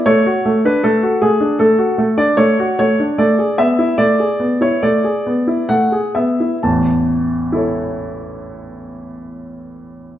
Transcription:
<<
  \new Staff \with { instrumentName = "Grand piano" } { \time 4/4 \key a \major \tempo 4 = 70 << { cis''8. b'16 a'8 gis'8 a'8. d''16 cis''8 cis''8 | d''8 e''8 d''8. cis''16 d''4 fis''8 e''8 | a''1 | } \\ { r1 | r1 | r4 <e' a' cis''>2. | } >> }
  \new Staff \with { instrumentName = "Grand piano" } { \time 4/4 \key a \major a16 fis'16 a16 d'16 a16 fis'16 a16 d'16 a16 fis'16 a16 d'16 a16 fis'16 a16 d'16 | a16 gis'16 b16 e'16 a16 gis'16 b16 e'16 a16 gis'16 b16 e'16 a16 gis'16 b16 e'16 | <a,, e,>1 | }
>>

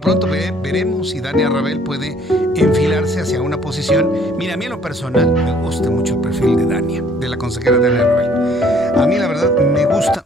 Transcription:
<<
  \new Staff \with { instrumentName = "Felt piano" } { \time 4/4 \key b \minor \tempo 4 = 95 cis''2 ais'4 r8 fis'8 | a'2 cis''2 | b'2 g'4 r4 | b'8 d''4 e''8 d''8. b'16 cis''16 d''16 e''16 g''16 | }
  \new Staff \with { instrumentName = "Felt piano" } { \time 4/4 \key b \minor fis,4 fis4 <ais cis'>2 | fis,4 fis4 <d' e'>2 | e,4 g4 <b e'>2 | b,4 b4 <b cis'>2 | }
>>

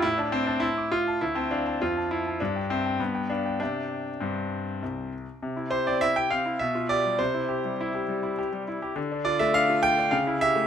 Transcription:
\new Staff \with { instrumentName = "Grand piano" } { \time 3/4 \key c \major \tempo 4 = 102 << { e'16 d'16 c'16 d'16 e'8 f'8 e'16 c'16 d'8 | f'8 e'8 d'8 c'8 b8 d'8 | d'4 c'4. r8 | r8 c''16 d''16 e''16 g''16 f''8 e''8 d''8 |
c''2~ c''8 r8 | r8 d''16 e''16 f''8 g''8 f''8 e''8 | } \\ { a,16 a''16 g''16 a''16 c'''16 d'''16 c'''16 a''16 d,16 a''16 f''16 a''16 | f,16 a''16 f''16 a''16 g,16 g''16 e''16 g''16 g,16 g''16 f''16 g''16 | <c e'' g''>4 g,4 c,4 | c16 e'16 g'16 c'16 e'16 g'16 c'16 e'16 b,16 f'16 g'16 g16 |
c16 e'16 g'16 g16 e'16 g'16 g16 e'16 g'16 g16 e'16 g'16 | d16 d'16 f'16 a16 d'16 f'16 a16 d'16 cis16 e'16 g'16 a16 | } >> }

